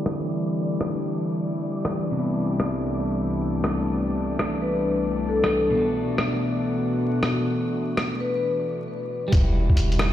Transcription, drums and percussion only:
0.06 cross-stick
0.81 cross-stick
1.85 cross-stick
2.60 cross-stick
3.64 cross-stick
4.39 cross-stick
5.44 cross-stick
6.18 cross-stick
7.23 cross-stick
7.97 cross-stick
9.32 kick, closed hi-hat
9.69 kick
9.77 closed hi-hat
9.92 closed hi-hat
9.99 cross-stick

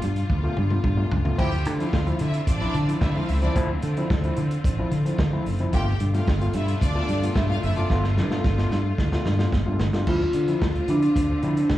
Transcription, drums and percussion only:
0.02 closed hi-hat
0.16 closed hi-hat
0.30 kick, high tom
0.57 mid tom
0.70 mid tom
0.84 kick, mid tom
1.11 floor tom
1.25 floor tom
1.39 kick, crash
1.52 closed hi-hat
1.65 closed hi-hat
1.80 closed hi-hat
1.93 kick, snare
2.07 closed hi-hat
2.19 closed hi-hat
2.34 closed hi-hat
2.47 kick, closed hi-hat
2.62 closed hi-hat
2.74 closed hi-hat
2.89 closed hi-hat
3.01 kick, snare
3.29 open hi-hat
3.42 closed hi-hat
3.56 kick, closed hi-hat
3.82 closed hi-hat
3.97 closed hi-hat
4.10 kick, snare
4.24 closed hi-hat
4.37 closed hi-hat
4.51 closed hi-hat
4.64 kick, closed hi-hat
4.91 closed hi-hat
5.06 closed hi-hat
5.18 kick, snare
5.46 open hi-hat
5.59 closed hi-hat
5.73 kick, closed hi-hat
5.87 snare
6.00 closed hi-hat
6.14 closed hi-hat
6.28 kick, snare
6.41 closed hi-hat
6.53 closed hi-hat
6.68 closed hi-hat
6.81 kick, closed hi-hat
7.08 closed hi-hat
7.23 closed hi-hat
7.35 kick, snare
7.63 open hi-hat
7.76 closed hi-hat
7.90 kick, snare
8.04 snare
8.17 snare
8.31 snare
8.44 kick, snare
8.58 snare
8.71 snare
8.98 kick, snare
9.12 snare
9.25 snare
9.39 snare
9.52 kick, snare
9.79 snare
9.93 snare
10.07 kick, crash
10.21 snare
10.33 closed hi-hat
10.48 closed hi-hat
10.62 kick, snare
10.75 closed hi-hat
10.88 closed hi-hat
11.02 closed hi-hat
11.16 kick, closed hi-hat
11.43 closed hi-hat
11.57 closed hi-hat
11.70 kick, snare

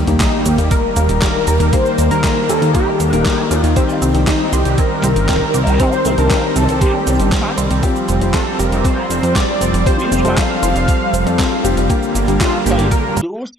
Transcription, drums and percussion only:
0.07 closed hi-hat, cabasa
0.20 kick, snare, clap, closed hi-hat, cabasa
0.46 closed hi-hat, cabasa
0.58 closed hi-hat, cabasa
0.71 kick, closed hi-hat, cabasa
0.96 closed hi-hat, cabasa
1.09 closed hi-hat, cabasa
1.22 kick, snare, clap, closed hi-hat, cabasa
1.47 closed hi-hat, cabasa
1.60 closed hi-hat, cabasa
1.73 kick, closed hi-hat, cabasa
1.86 cabasa
1.98 closed hi-hat, cabasa
2.11 closed hi-hat, cabasa
2.24 kick, snare, clap, closed hi-hat, cabasa
2.49 closed hi-hat, cabasa
2.62 closed hi-hat, cabasa
2.75 kick, closed hi-hat, cabasa
3.00 closed hi-hat, cabasa
3.13 closed hi-hat, cabasa
3.25 kick, snare, clap, closed hi-hat, cabasa
3.51 closed hi-hat, cabasa
3.64 closed hi-hat, cabasa
3.76 kick, closed hi-hat, cabasa
3.89 cabasa
4.02 closed hi-hat, cabasa
4.15 closed hi-hat, cabasa
4.27 kick, snare, clap, closed hi-hat, cabasa
4.53 closed hi-hat, cabasa
4.65 closed hi-hat, cabasa
4.78 kick, closed hi-hat, cabasa
5.04 closed hi-hat, cabasa
5.16 closed hi-hat, cabasa
5.29 kick, snare, clap, closed hi-hat, cabasa
5.54 closed hi-hat, cabasa
5.67 closed hi-hat, cabasa
5.80 kick, closed hi-hat, cabasa
5.92 cabasa
6.05 closed hi-hat, cabasa
6.18 closed hi-hat, cabasa
6.30 kick, snare, clap, closed hi-hat, cabasa
6.56 closed hi-hat, cabasa
6.69 closed hi-hat, cabasa
6.81 kick, closed hi-hat, cabasa
7.07 closed hi-hat, cabasa
7.20 closed hi-hat, cabasa
7.32 kick, snare, clap, closed hi-hat, cabasa
7.58 closed hi-hat, cabasa
7.71 closed hi-hat, cabasa
7.83 kick, closed hi-hat, cabasa
7.96 cabasa
8.09 closed hi-hat, cabasa
8.21 closed hi-hat, cabasa
8.34 kick, snare, clap, closed hi-hat, cabasa
8.60 closed hi-hat, cabasa
8.72 closed hi-hat, cabasa
8.85 kick, closed hi-hat, cabasa
9.11 closed hi-hat, cabasa
9.23 closed hi-hat, cabasa
9.35 kick, snare, clap, closed hi-hat, cabasa
9.61 closed hi-hat, cabasa
9.74 closed hi-hat, cabasa
9.86 kick, closed hi-hat, cabasa
9.99 cabasa
10.12 closed hi-hat, cabasa
10.25 closed hi-hat, cabasa
10.37 kick, snare, clap, closed hi-hat, cabasa
10.63 closed hi-hat, cabasa
10.76 closed hi-hat, cabasa
10.88 kick, closed hi-hat, cabasa
11.14 closed hi-hat, cabasa
11.27 closed hi-hat, cabasa
11.39 kick, snare, clap, closed hi-hat, cabasa
11.65 closed hi-hat, cabasa
11.77 closed hi-hat, cabasa
11.90 kick, closed hi-hat, cabasa
12.03 cabasa
12.15 closed hi-hat, cabasa
12.28 closed hi-hat, cabasa
12.40 kick, snare, clap, closed hi-hat, cabasa
12.66 closed hi-hat, cabasa
12.79 closed hi-hat, cabasa
12.91 kick, closed hi-hat, cabasa
13.17 closed hi-hat, cabasa

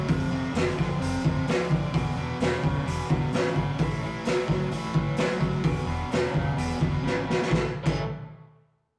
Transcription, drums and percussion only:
0.08 kick, open hi-hat
0.55 snare, open hi-hat
0.79 kick, snare
1.02 open hi-hat
1.25 kick
1.47 snare, open hi-hat
1.71 kick
1.94 kick, open hi-hat
2.40 snare, open hi-hat
2.64 kick
2.87 open hi-hat
3.10 kick
3.32 snare, open hi-hat
3.46 snare
3.56 kick
3.78 kick, open hi-hat
4.25 snare, open hi-hat
4.48 kick, snare
4.71 open hi-hat
4.94 kick
5.17 snare, open hi-hat
5.31 snare
5.41 kick
5.63 kick, open hi-hat
6.11 snare, open hi-hat
6.34 kick
6.58 open hi-hat
6.81 kick
7.06 snare
7.30 snare
7.42 snare
7.51 kick, snare
7.86 kick, crash

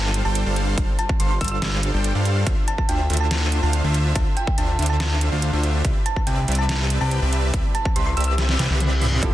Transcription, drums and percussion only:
0.14 closed hi-hat
0.35 closed hi-hat
0.56 closed hi-hat
0.78 kick, closed hi-hat
0.99 closed hi-hat
1.09 kick
1.20 closed hi-hat
1.41 kick, closed hi-hat
1.44 closed hi-hat
1.48 closed hi-hat
1.62 snare, closed hi-hat
1.83 closed hi-hat
2.04 closed hi-hat
2.25 closed hi-hat
2.47 kick, closed hi-hat
2.68 closed hi-hat
2.78 kick
2.89 closed hi-hat
3.10 closed hi-hat
3.13 closed hi-hat
3.17 closed hi-hat
3.31 snare, closed hi-hat
3.52 closed hi-hat
3.73 closed hi-hat
3.94 closed hi-hat
4.16 kick, closed hi-hat
4.37 closed hi-hat
4.47 kick
4.58 closed hi-hat
4.79 closed hi-hat
4.82 closed hi-hat
4.86 closed hi-hat
5.00 snare, closed hi-hat
5.21 closed hi-hat
5.42 closed hi-hat
5.63 closed hi-hat
5.85 kick, closed hi-hat
6.06 closed hi-hat
6.16 kick
6.27 closed hi-hat
6.48 closed hi-hat
6.52 closed hi-hat
6.55 closed hi-hat
6.69 snare, closed hi-hat
6.90 closed hi-hat
7.11 closed hi-hat
7.33 closed hi-hat
7.54 kick, closed hi-hat
7.75 closed hi-hat
7.85 kick
7.96 closed hi-hat
8.17 closed hi-hat
8.21 closed hi-hat
8.24 closed hi-hat
8.38 snare, closed hi-hat
8.49 snare
8.59 snare, closed hi-hat
8.70 mid tom
8.80 closed hi-hat, mid tom
9.02 mid tom, open hi-hat
9.12 mid tom
9.23 kick, closed hi-hat

